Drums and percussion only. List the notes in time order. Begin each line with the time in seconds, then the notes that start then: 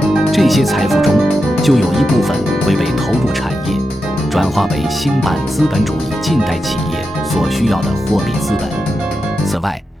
0.02 pandeiro
0.15 pandeiro
0.27 pandeiro
0.38 pandeiro
0.54 pandeiro
0.67 pandeiro
0.78 pandeiro
0.91 pandeiro
1.06 pandeiro
1.19 pandeiro
1.30 pandeiro
1.43 pandeiro
1.58 pandeiro
1.71 pandeiro
1.82 pandeiro
1.94 pandeiro
2.09 pandeiro
2.22 pandeiro
2.34 pandeiro
2.46 pandeiro
2.61 pandeiro
2.75 pandeiro
2.86 pandeiro
2.98 pandeiro
3.13 pandeiro
3.27 pandeiro
3.38 pandeiro
3.50 pandeiro
3.65 pandeiro
3.79 pandeiro
3.90 pandeiro
4.02 pandeiro
4.17 pandeiro
4.32 pandeiro
4.43 pandeiro
4.55 pandeiro
4.70 pandeiro
4.84 pandeiro
4.95 pandeiro
5.07 pandeiro
5.22 pandeiro
5.36 pandeiro
5.47 pandeiro
5.59 pandeiro
5.74 pandeiro
5.88 pandeiro
6.00 pandeiro
6.11 pandeiro
6.27 pandeiro
6.40 pandeiro
6.52 pandeiro
6.63 pandeiro
6.78 pandeiro
6.92 pandeiro
7.03 pandeiro
7.15 pandeiro
7.30 pandeiro
7.44 pandeiro
7.55 pandeiro
7.67 pandeiro
7.82 pandeiro
7.96 pandeiro
8.07 pandeiro
8.19 pandeiro
8.34 pandeiro
8.48 pandeiro
8.59 pandeiro
8.71 pandeiro
8.86 pandeiro
9.00 pandeiro
9.11 pandeiro
9.23 pandeiro
9.38 pandeiro
9.52 pandeiro